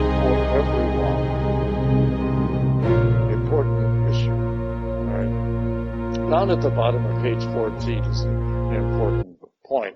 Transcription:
Already playing: C2 C3 D#3 C4 D#4 G#4 D#5
0.04 C3
0.13 C3
0.20 C3
0.27 C3
0.35 C3
0.42 C3
0.50 C3
0.57 C3
0.66 C3
0.73 C3
0.81 C3
0.88 C3
0.95 C3 C4
1.02 C3
1.09 C3
1.17 C3
1.25 C3
1.33 C3
1.41 C3
1.48 C3
1.55 C3
1.59 C3 C4
1.70 C3
1.77 C3
1.85 C3
1.90 C3 C4
2.00 C3
2.08 C3
2.15 C3
2.21 C3
2.30 C3
2.38 C3
2.46 C3
2.52 C3
2.61 C3
2.68 C3
2.82 A#1 A#2 F4 A#4 C#5
3.14 A#2
3.46 A#2
3.77 A#2
4.07 A#2
4.38 A#2
4.69 A#2
5.00 A#3
5.31 A#2
5.62 A#2
5.93 A#2
6.23 A#2
6.54 A#2
6.85 A#2
7.16 A#2
7.47 A#3
7.76 A#1 A#2 F4 G#4 C5
8.09 A#2
8.40 A#2
8.71 A#2
9.02 A#2

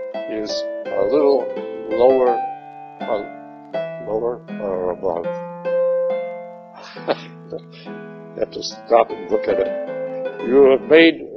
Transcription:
Already playing: A2 C5
0.14 A3 E4 E5
0.49 D5
0.85 C3 C5
1.20 A4
1.40 B4
1.49 B4
1.56 A3 E4 A4
1.91 C5
2.09 E5
2.26 D3 G5
3.00 A3 D4 F5
3.73 E3 E5
4.48 G#3 B3
5.24 F3
5.65 C5
6.10 A3 F5
6.96 E3 A3 B3 A4
7.85 E3 G#3 B3
8.70 A2
8.91 A3
9.10 B3 F4 A4
9.30 A3 A4 C5
9.49 C4 A4 D5
9.69 A3
9.87 E3 A4 C5
10.07 C4
10.25 E2 B4
10.32 A4
10.39 G#4 B4
10.44 G#3
10.63 A3
10.82 G#3
11.00 D4 E4 G#4

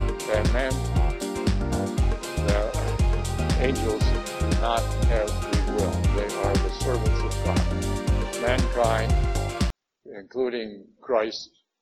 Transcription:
Already playing: G4 F5 A#5
0.09 cross-stick, closed hi-hat
0.19 F4 G4 A#4 D5, open hi-hat, tambourine, shaker
0.34 F1, closed hi-hat, tambourine, shaker
0.45 kick, snare, closed hi-hat, tambourine, shaker
0.59 open hi-hat
0.70 A#1, open hi-hat, tambourine, shaker
0.84 muted clean electric guitar stroke, closed hi-hat, tambourine, shaker
0.95 D2 F4 G4 A#4 D5, kick, closed hi-hat, tambourine, shaker
1.10 closed hi-hat
1.20 G3 A#3 D4 F4 G4, open hi-hat, tambourine, shaker
1.35 F4 G4 A#4 C5, muted fingered electric bass stroke, closed hi-hat, tambourine, shaker
1.47 G2, kick, snare, closed hi-hat, shaker
1.60 C2 G3 A#3 D4 F4 A#4, muted clean electric guitar stroke, closed hi-hat
1.71 G2 G3 A#3 D4 F4 G4, open hi-hat, tambourine, shaker
1.86 muted clean electric guitar stroke, closed hi-hat, tambourine, shaker
1.97 F1 G#3 C4 D#4 F4 G4 G#4 D#5 G5 D#6, kick, closed hi-hat, ride, tambourine, shaker
2.12 cross-stick, closed hi-hat
2.23 F4 G4 G#4 C5 D#5, open hi-hat, tambourine, shaker
2.37 D#2, closed hi-hat, tambourine, shaker
2.48 kick, snare, closed hi-hat, ride, tambourine, shaker
2.62 closed hi-hat
2.74 G#1 A#4, open hi-hat, tambourine, shaker
2.88 muted clean electric guitar stroke, cross-stick, closed hi-hat, tambourine, shaker
2.99 F1 F4 G4 G#4 D#5, kick, closed hi-hat, ride, tambourine, shaker
3.13 cross-stick, closed hi-hat
3.25 G4, open hi-hat, tambourine, shaker
3.38 D#2 F4 G4 G#4 D#5, closed hi-hat, tambourine, shaker
3.50 kick, snare, closed hi-hat, ride, tambourine, shaker
3.63 G#3 C4 D#4 F4 G5, muted clean electric guitar stroke, closed hi-hat
3.75 F1, open hi-hat, tambourine, shaker
3.89 muted clean electric guitar stroke, closed hi-hat, tambourine, shaker
4.00 F1 G#3 C4 D#4 F4 G4 G#4 A#4 D#5, kick, closed hi-hat, ride, tambourine, shaker
4.15 cross-stick, closed hi-hat
4.26 F4 G4 G#4 C5 D#5, open hi-hat, tambourine, shaker
4.40 D#2, closed hi-hat, tambourine, shaker
4.51 kick, snare, closed hi-hat, ride, tambourine, shaker
4.65 closed hi-hat
4.77 G#1, open hi-hat, tambourine, shaker
4.91 muted clean electric guitar stroke, closed hi-hat, tambourine, shaker
5.02 C2 F4 G4 G#4 D#5, kick, closed hi-hat, ride, tambourine, shaker
5.16 closed hi-hat
5.28 F1, open hi-hat, tambourine, shaker
5.42 F4 G4 G#4 D#5, closed hi-hat, tambourine, shaker
5.53 G#4, kick, snare, closed hi-hat, ride, tambourine, shaker
5.67 G#3 C4 D#4 F4 G5, muted clean electric guitar stroke, closed hi-hat
5.79 F2 A#4, open hi-hat, tambourine, shaker
5.93 F2, muted clean electric guitar stroke, closed hi-hat, tambourine, shaker
6.04 G1 G3 A#3 D4 F4 G4 A#4 D5 F5 A#5, kick, closed hi-hat, ride, tambourine, shaker
6.18 cross-stick, closed hi-hat
6.29 F4 G4 A#4 D5, open hi-hat, tambourine, shaker
6.43 F1, closed hi-hat, tambourine, shaker
6.55 kick, snare, closed hi-hat, ride, tambourine, shaker
6.69 closed hi-hat
6.80 A#1 G4, open hi-hat, tambourine, shaker
6.94 muted clean electric guitar stroke, cross-stick, closed hi-hat, tambourine, shaker
7.06 G1 F4 G4 A#4 D5, kick, closed hi-hat, ride, tambourine, shaker
7.20 cross-stick, closed hi-hat
7.31 D5, open hi-hat, tambourine, shaker
7.45 F2 F4 G4 A#4 D5, closed hi-hat, tambourine, shaker
7.56 kick, snare, closed hi-hat, ride, tambourine, shaker
7.70 G3 A#3 D4 F4 G4, muted clean electric guitar stroke, closed hi-hat
7.82 G1, open hi-hat, tambourine, shaker
7.96 muted clean electric guitar stroke, closed hi-hat, tambourine, shaker
8.07 G1 G3 A#3 D4 F4 G4 A#4 C5 D5 G5, kick, closed hi-hat, ride, tambourine, shaker
8.21 cross-stick, closed hi-hat
8.33 F4 G4 A#4 D5, open hi-hat, tambourine, shaker
8.47 F1, closed hi-hat, tambourine, shaker
8.58 C5, kick, snare, closed hi-hat, ride, tambourine, shaker
8.72 open hi-hat
8.84 A#1 F5, open hi-hat, tambourine, shaker
8.98 muted clean electric guitar stroke, cross-stick, closed hi-hat, tambourine, shaker
9.09 D2 F4 G4 A#4 F5, kick, closed hi-hat, ride, tambourine, shaker
9.24 kick, closed hi-hat
9.35 G1, cross-stick, open hi-hat, tambourine, shaker
9.48 F4 G4 A#4 D5, closed hi-hat, tambourine, shaker
9.60 D5, kick, snare, closed hi-hat, ride, tambourine, shaker

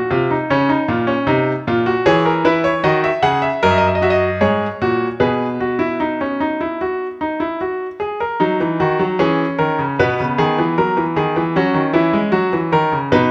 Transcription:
0.11 C3 F4
0.31 D#4
0.50 C#3 C#4
0.69 D#4
0.88 A#2 F4
1.07 C#4
1.27 C3 D#4
1.67 A#2 F4
1.86 F#4
2.06 E3 G#4 C#5
2.26 A#4
2.45 E4 B4
2.64 C#5
2.84 D#3 F#4 D#5
3.04 E5
3.22 C#3 G#4 F#5
3.42 E5
3.63 F#2 A#4 D#5
3.71 E5
3.78 D#5
3.87 E5
3.95 D#5
4.02 F#4 E5
4.10 D#5
4.41 G#2 G#4 C#5
4.81 A#2 F#4
5.20 B2 G#4 B4
5.60 F#4
5.79 E4
6.00 D#4
6.21 C#4
6.40 D#4
6.61 E4
6.81 F#4
7.21 D#4
7.40 E4
7.61 F#4
8.00 G#4
8.20 A#4
8.40 F#3 D#4
8.60 E3
8.80 D#3 F#4
8.99 F#3
9.19 E3 C#4 G#4
9.59 D#3 A#4
9.79 C#3
9.99 B2 B3 B4
10.20 C#3
10.38 D#3 G#4
10.58 E3
10.78 F#3 A#4
10.97 E3
11.16 D#3 G#4
11.36 E3
11.56 F#3 C#4 F#4
11.74 D#3
11.93 E3 E4
12.13 G#3
12.32 F#3 F#4
12.53 E3
12.72 D#3 A#4
12.92 C#3
13.12 B2 D#4 B4

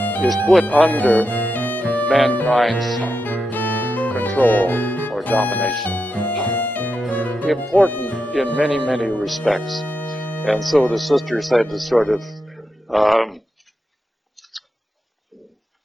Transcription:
Already playing: G#2 F5
0.10 A#3 D#4 A#4
0.14 G2 G5
0.23 G#5
0.31 G5
0.40 G#2 G#5
0.48 G5
0.70 A#2 G#5
0.94 B3 D#4 G#4 F#5
0.98 G#2 F#5
1.27 A#2 F5
1.55 B2 D#5
1.79 A#3 F4 D5
1.84 A#2 D5
2.12 B2
2.39 D3 B4
2.68 A#2 A#4
2.97 B2
3.24 A#2 G#4
3.50 A2 C4 F4 A4
3.81 B2
3.96 C5
4.10 G2 B4
4.26 G4
4.36 A#2 D4 F4 A#4
4.41 A#4
4.67 B2 G#4
4.96 D3 G#4
5.21 B3 D#4
5.25 B2 G#5
5.54 A#2
5.84 F#2 F#5
6.10 B3 D#4 F4
6.14 G#2 F5
6.45 A#2
6.76 B2 D#5
6.92 B4
7.04 A#3 D#4 F#4 C#5
7.08 A#2
7.23 B4
7.40 C#3 C#5
7.56 F5
7.74 B2 D#5
8.07 A#3 F4 G#4 D5
8.11 A#2 D5
8.48 D3
8.86 B2
9.26 D#3 A#4 D#5
9.34 A#3
9.40 D#4
9.48 F#4
9.55 A#4
9.62 F#5

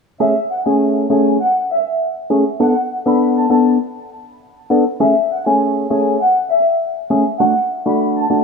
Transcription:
0.20 A3 C#4 G#4 E5
0.50 F#5
0.66 A3 C#4 G#4 G#5
1.10 A3 C#4 G#4 G#5
1.40 F#5
1.70 E5
2.30 A3 C#4 G#4
2.60 B3 D4 A4 F#5
3.06 B3 D4 A4 B5
3.37 A5
3.50 B3 D4 A4 A5
4.70 B3 D4 A4
5.00 A3 C#4 G#4 E5
5.30 F#5
5.46 A3 C#4 G#4 G#5
5.90 A3 C#4 G#4 G#5
6.21 F#5
6.51 E5
7.10 A3 C#4 G#4
7.40 A3 D4 F#4 F#5
7.86 A3 D4 F#4 B5
8.16 A5
8.30 A3 D4 F#4 A5

